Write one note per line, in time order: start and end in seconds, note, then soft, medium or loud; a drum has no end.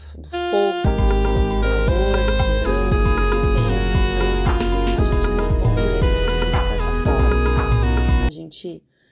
0.33 0.86 F4 medium
0.84 2.62 G#1 medium
0.84 1.16 G#3 medium
0.84 2.64 G#3 medium
0.84 2.64 C4 medium
0.84 1.16 C4 medium
0.84 1.17 D#4 medium
0.84 2.64 G4 medium
0.84 1.62 G4 loud
0.84 1.17 G4 medium
0.84 1.17 A#4 loud
0.84 kick loud
0.84 shaker medium
0.98 kick medium
0.98 high agogo medium
0.98 shaker medium
1.10 cross-stick medium
1.10 shaker medium
1.24 1.55 G#3 medium
1.24 1.55 C4 medium
1.24 1.56 D#4 medium
1.24 1.56 G4 medium
1.24 1.56 A#4 medium
1.24 cross-stick medium
1.24 high agogo medium
1.24 shaker medium
1.36 kick loud
1.36 shaker medium
1.50 high agogo medium
1.50 shaker medium
1.62 2.45 G#3 medium
1.62 2.46 C4 medium
1.62 2.46 D#4 medium
1.62 2.46 G4 medium
1.62 1.90 A#4 loud
1.62 2.46 C5 medium
1.62 shaker loud
1.76 shaker soft
1.88 2.67 C5 loud
1.88 kick loud
1.88 high agogo medium
1.88 shaker medium
2.02 shaker soft
2.14 cross-stick loud
2.14 high agogo medium
2.14 shaker loud
2.28 cross-stick loud
2.28 shaker soft
2.39 kick medium
2.39 high agogo medium
2.39 low woodblock medium
2.39 shaker medium
2.54 shaker soft
2.65 4.94 F#1 medium
2.65 3.17 F#3 medium
2.65 4.96 F#3 medium
2.65 3.17 A#3 medium
2.65 4.96 C#4 medium
2.65 3.18 C#4 medium
2.65 3.18 F4 medium
2.65 7.01 G#4 medium
2.65 2.91 G#4 loud
2.65 3.18 G#4 medium
2.65 4.96 A#4 medium
2.65 4.96 F5 medium
2.65 high agogo medium
2.65 shaker medium
2.80 shaker medium
2.92 3.71 G#4 loud
2.92 kick loud
2.92 shaker medium
3.05 kick medium
3.05 high agogo medium
3.05 shaker medium
3.17 cross-stick loud
3.17 shaker medium
3.31 3.62 F#3 medium
3.31 3.62 A#3 medium
3.31 3.63 C#4 medium
3.31 3.63 F4 medium
3.31 3.63 G#4 medium
3.31 cross-stick medium
3.31 high agogo medium
3.31 shaker medium
3.43 kick loud
3.43 shaker medium
3.57 mid tom loud
3.57 high agogo medium
3.57 shaker medium
3.69 4.11 F#3 medium
3.69 4.12 A#3 medium
3.69 4.12 C#4 medium
3.69 4.48 F#4 loud
3.69 4.12 G#4 medium
3.69 4.12 F5 medium
3.69 shaker medium
3.83 shaker soft
3.95 kick loud
3.95 high agogo medium
3.95 shaker medium
4.09 shaker soft
4.20 4.63 F#3 medium
4.20 4.63 A#3 medium
4.20 4.64 C#4 medium
4.20 4.64 F4 medium
4.20 4.64 G#4 medium
4.20 cross-stick medium
4.20 high agogo medium
4.20 shaker loud
4.35 shaker soft
4.46 5.00 F4 medium
4.46 kick loud
4.46 clap loud
4.46 high agogo medium
4.46 low woodblock medium
4.46 shaker medium
4.60 cross-stick medium
4.60 snare medium
4.60 shaker soft
4.72 4.94 F#3 medium
4.72 4.94 A#3 medium
4.72 4.94 C#4 medium
4.72 4.95 F4 medium
4.72 4.95 A#4 medium
4.72 high agogo medium
4.72 shaker medium
4.87 snare medium
4.87 shaker medium
4.98 7.01 E1 medium
4.98 7.03 E3 medium
4.98 5.30 F#3 loud
4.98 8.29 B3 medium
4.98 5.30 B3 medium
4.98 5.30 D#4 medium
4.98 5.31 E4 medium
4.98 7.03 F#4 medium
4.98 5.49 G#4 medium
4.98 5.31 G#4 loud
4.98 7.03 D#5 medium
4.98 kick loud
4.98 shaker medium
5.12 kick medium
5.12 high agogo medium
5.12 shaker medium
5.24 cross-stick loud
5.24 shaker loud
5.38 5.69 F#3 medium
5.38 5.69 B3 medium
5.38 5.69 D#4 medium
5.38 5.70 E4 medium
5.38 5.70 A#4 medium
5.38 cross-stick medium
5.38 high agogo medium
5.38 shaker medium
5.50 kick loud
5.50 shaker medium
5.64 mid tom loud
5.64 high agogo medium
5.64 shaker medium
5.76 6.59 F#3 medium
5.76 6.59 B3 medium
5.76 6.60 D#4 medium
5.76 6.60 E4 medium
5.76 5.84 G4 medium
5.76 6.01 A#4 medium
5.76 shaker medium
5.84 6.63 G#4 medium
5.90 shaker soft
6.02 6.82 B4 loud
6.02 kick loud
6.02 high agogo medium
6.02 shaker medium
6.16 shaker soft
6.28 cross-stick loud
6.28 high agogo medium
6.28 shaker loud
6.42 cross-stick loud
6.42 shaker soft
6.53 kick loud
6.53 clap loud
6.53 high agogo medium
6.53 low woodblock medium
6.53 shaker medium
6.68 shaker medium
6.79 7.05 G#4 medium
6.79 high agogo medium
6.79 shaker medium
6.94 shaker medium
7.05 8.29 B1 medium
7.05 7.37 F#3 loud
7.05 7.37 B3 medium
7.05 7.37 C#4 medium
7.05 8.29 D#4 medium
7.05 7.37 D#4 medium
7.05 7.85 G#4 loud
7.05 8.29 A#4 medium
7.05 7.38 A#4 loud
7.05 kick loud
7.05 shaker medium
7.19 kick medium
7.19 high agogo medium
7.19 shaker medium
7.31 cross-stick loud
7.31 shaker medium
7.45 7.76 F#3 medium
7.45 7.76 B3 medium
7.45 7.76 C#4 medium
7.45 7.77 D#4 medium
7.45 7.77 A#4 medium
7.45 cross-stick medium
7.45 high agogo medium
7.45 shaker medium
7.57 kick loud
7.57 clap medium
7.57 shaker medium
7.71 mid tom loud
7.71 high agogo medium
7.71 shaker medium
7.83 8.25 F#3 medium
7.83 8.25 B3 medium
7.83 8.26 C#4 medium
7.83 8.26 D#4 medium
7.83 7.91 F4 medium
7.83 8.29 F#4 loud
7.83 shaker loud
7.91 8.29 F#4 medium
7.97 cross-stick medium
7.97 shaker soft
8.09 kick loud
8.09 high agogo medium
8.09 shaker medium
8.23 shaker soft